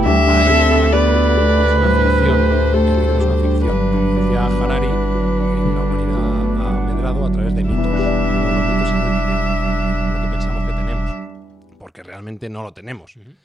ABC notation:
X:1
M:4/4
L:1/16
Q:1/4=60
K:Em
V:1 name="Violin"
e4 d4 c8 | B12 z4 | e16 |]
V:2 name="Harp"
[Ddg] c' A D2 A D c D A2 D c A D2- | D f d3 d2 f2 d3 f d2 B- | B16 |]
V:3 name="Viola"
G2 A2 B8 A2 G2 | D12- D2 z2 | D16 |]
V:4 name="Grand piano"
D,, D G A, G F G D A,, D G A, G F G D | G,, D F, B, f E F, D D, D F, B, f E F, D | [E,,E,B,DGd]16 |]
V:5 name="Cello" clef=bass
G,2 C2 B,2 A,2 G,2 A,2 A,2 G,2 | F,4 G,2 F,2 G,2 A,2 G,2 F,2 | G,16 |]
V:6 name="Sub bass" clef=bass
D,,16 | G,,,16 | E,,,16 |]